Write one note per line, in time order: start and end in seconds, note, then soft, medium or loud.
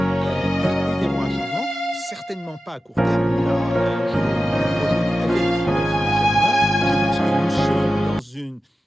0.00 0.40 F#1 medium
0.00 0.60 F#3 medium
0.00 1.37 F#3 medium
0.00 1.49 F#3 medium
0.00 1.37 A#3 medium
0.00 0.60 C#4 medium
0.00 1.39 C#4 medium
0.00 0.60 A#4 medium
0.00 0.26 C#5 medium
0.25 0.64 C#4 soft
0.25 1.03 D#5 medium
0.44 0.98 F#1 medium
0.63 1.37 F#3 soft
0.63 1.37 C#4 soft
0.63 2.00 C#4 soft
0.63 1.49 F#4 soft
0.63 1.50 A#4 soft
0.63 1.37 C#5 medium
1.02 1.38 C#2 medium
1.02 2.59 F5 medium
2.97 3.90 A#1 medium
2.97 5.67 A#2 medium
2.97 4.10 A#2 soft
2.97 3.71 F3 medium
2.97 5.65 F3 medium
2.97 5.65 A#3 medium
2.97 8.19 C#4 medium
2.97 3.71 C#4 medium
2.97 3.71 A#4 medium
2.97 4.11 C#5 medium
3.37 3.75 C#4 soft
3.37 4.91 F4 soft
3.37 4.91 A#4 medium
3.75 4.12 F3 medium
3.75 4.90 C#4 soft
3.75 4.12 C#4 medium
3.75 4.12 A#4 medium
4.13 4.87 G#1 medium
4.13 4.50 F3 soft
4.13 4.50 C#4 soft
4.13 4.51 A#4 medium
4.13 5.26 D#5 medium
4.52 5.25 F3 soft
4.52 5.75 A#3 medium
4.52 5.25 C#4 soft
4.52 5.26 D#4 medium
4.91 5.63 A#1 medium
4.91 6.43 C#4 soft
4.91 6.43 F4 soft
4.91 5.76 A#4 medium
5.29 5.66 F3 medium
5.29 5.66 C#4 medium
5.29 5.68 F4 medium
5.29 5.65 F5 medium
5.67 6.39 G#1 medium
5.67 6.04 G#2 medium
5.67 6.78 G#2 medium
5.67 8.19 F3 medium
5.67 6.76 F3 medium
5.67 8.19 G#3 medium
5.67 6.76 C#4 medium
5.67 6.76 G#4 medium
5.67 7.92 G#5 loud
6.05 8.19 G#2 medium
6.43 6.81 C#4 soft
6.43 7.95 F4 medium
6.43 7.96 G#4 medium
6.62 7.15 G#1 medium
6.81 7.18 F3 medium
6.81 7.95 C#4 medium
6.81 7.18 C#4 medium
6.81 7.18 F4 medium
7.19 7.55 G#2 medium
7.19 7.55 F3 medium
7.19 7.56 C#4 medium
7.19 7.56 G#4 medium
7.57 8.19 G#1 medium
7.57 8.19 F3 medium
7.57 8.19 G#3 medium
7.57 8.19 C#4 medium
7.57 8.19 G#4 medium
7.95 8.19 C#4 soft
7.95 8.19 F4 soft
7.95 8.19 G#4 medium